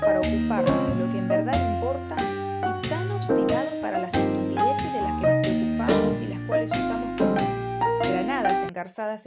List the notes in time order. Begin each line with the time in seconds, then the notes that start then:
Already playing: D2
0.02 D#4 D#5
0.22 D#2, hi-hat pedal, ride
0.57 C5
0.66 C#3 F3 G#3 C4 C#4 C#5, muted upright bass stroke, kick, ride
0.88 A#2
1.30 D#5
1.35 D#4
1.53 F2 F4 F5, hi-hat pedal, ride
2.17 G2 G4 G5, ride
2.63 F#4 F#5
2.83 A2, hi-hat pedal, ride
3.28 D#3 F3 A#3 C4, muted upright bass stroke
3.48 G#2 D#5, ride
3.52 D#4
3.94 F4 F5
4.13 G2 D#3 F3 A#3 C4 G5, hi-hat pedal, ride
4.17 G4
4.57 G#4 G#5, ride
4.78 F2, ride
5.00 D#2
5.22 C2 D#5
5.27 D#4
5.43 D#2, hi-hat pedal, ride
5.88 D3 G3 G#3 A#3 D4 D5, snare, ride
6.08 A#1
6.52 D#4 D#5
6.71 G#1 F5, hi-hat pedal, ride
6.75 F4
7.18 D3 G3 G#3 C4, ride
7.36 A#1 G5, ride
7.40 G4
7.81 A#5
7.85 A#4
8.00 G#1 F4 F5, hi-hat pedal, ride
8.45 G5
8.49 G4, ride